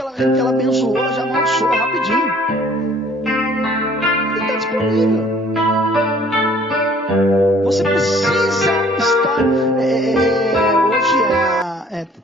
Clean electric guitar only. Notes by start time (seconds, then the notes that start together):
0.18 C3
0.95 G4
1.34 E4
1.73 C5
2.10 E4
2.49 D2
3.26 C4
3.64 A3
4.02 F4
4.41 A3
4.80 A2
5.56 E4
5.95 D4
6.32 A4
6.70 D4
7.09 G2
7.85 D4
8.23 A#3
8.61 G4
9.00 A#3
9.39 C3
10.16 G4
10.55 E4
10.92 C5
11.31 E4